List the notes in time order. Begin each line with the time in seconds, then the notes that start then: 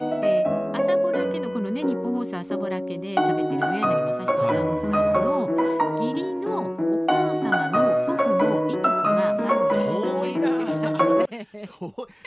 Already playing: D#3 B3 D#4
0.11 E5
0.23 D#5
0.45 E2 G#3 C#4 E5
0.79 C#5
1.13 F#2 B4
1.82 F#3 C#4 A#4
2.50 F#3 C#4
3.17 D#3 F#4 F#5
3.50 C#3
3.62 F#5 F#6
3.83 B2 D#5 D#6
4.28 C#5 C#6
4.49 D#3 B4 B5
4.83 G#3
4.93 D#5 D#6
5.15 F#3 C#5 C#6
5.48 E3
5.58 B4 B5
5.80 D#3 A#4 A#5
6.14 C#3
6.46 F#3
6.78 E3
7.08 D#3 F#4 F#5
7.42 C#3
7.52 F#5 F#6
7.73 B2 D#5 D#6
8.07 C#3
8.19 C#5 C#6
8.40 D#3 B4 B5
8.73 F#3
8.84 E5 E6
8.99 E6
9.05 G#3 D#5 D#6
9.38 A#3
9.49 C#5 C#6
9.70 G#3 B4 B5
10.03 F#3
10.35 E3
10.68 D#3
10.99 E3 C#5 C#6
11.17 F#3